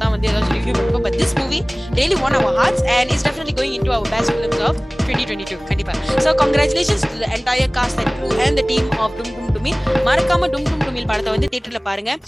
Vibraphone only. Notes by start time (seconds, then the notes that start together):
0.65 G4
0.75 A#4
2.30 C5
3.58 G4
3.72 G4
4.20 A#4
6.09 C5
6.42 A4
8.22 G4
8.30 A4
9.86 C5
11.13 G4
11.28 G4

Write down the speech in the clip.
தான் வந்து ஏதாச்சும் ரிவ்யூ பண்ணிருப்போம். But this movie really won our hearts and is definitely going in to our best films of twenty twenty two கண்டிப்பா so congratulations to entire cast and crew and the team of Dum Dum Dumil மறக்காம டும் டும் டுமில் படத்தை வந்து தியேட்டர்ல பாருங்க.